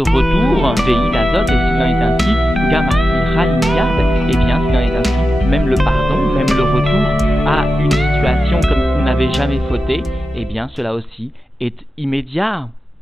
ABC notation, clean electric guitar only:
X:1
M:4/4
L:1/16
Q:1/4=84
K:Em
V:1 name="Clean electric guitar"
E,2 G,2 B,2 E2 B,2 E2 B,2 G,2 | E,2 G,2 B,2 D E B,2 D E B,2 G,2 | D,2 F,2 A,2 D2 A,2 D2 A,2 F,2 | z2 G,2 C2 E2 C2 E2 C2 G,2 |]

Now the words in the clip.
retour, Veil Azot, et s'il en est ainsi, Gamaslicha Miyad, eh bien s'il en est ainsi, même le pardon, même le retour à une situation comme s'il n'avait jamais fauté, eh bien cela aussi est immédiat.